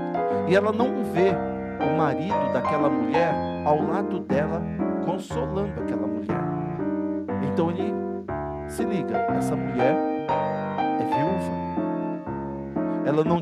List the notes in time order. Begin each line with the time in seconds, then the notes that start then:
Already playing: F3 C4 D4 C5 F5 G#5
0.14 G#4 B4 F5
0.30 G2 B3
0.79 G#3 B3 F4 G4
1.16 A#4 D5 F5
1.28 C2
1.79 A#3 C4 D4 D#4 A#4 D#5 G5
2.29 G1 D5 D#5 A#5
2.65 D#5 G5 C6
2.79 A#3 C4 D4 D#4
3.14 C5 D#5 G#5
3.30 F2
3.79 G3 G#3 A#3 D#4 F4
4.30 E2 G#3
4.79 F#3 G#3 C#4 D4 E4
5.30 D#2
5.79 G3 D4 D#4
6.29 A#1 D3
6.79 G3 D4 D#4
7.28 G2 B3
7.78 G3 B3 F4
8.28 D2
8.78 G3 B3 F4
9.14 A#4 F5
9.28 C2 C3
9.78 A#3 C4 D#4 A#4 D#5 G5
10.28 G1 G2 D#5 G5 A#5
10.78 A#3 C4 D#4 G5
11.12 C#5 D#5 A5
11.27 F2
11.76 F3 A3 C#4 D#4
12.26 C#2
12.76 F3 A3 C#4 D#4
13.26 F2 A3